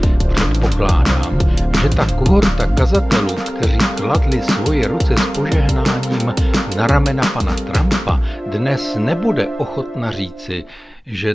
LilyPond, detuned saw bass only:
\new Staff \with { instrumentName = "Detuned saw bass" } { \clef bass \time 4/4 \key d \minor \tempo 4 = 175 d,,8 d,,8. a,,8. d,,8. c,8. r16 d,,16~ | d,,8 d,,8. a,,8. d,,8. d,,4 a,,16 | r1 | r1 |
r1 | r1 | r1 | r1 | }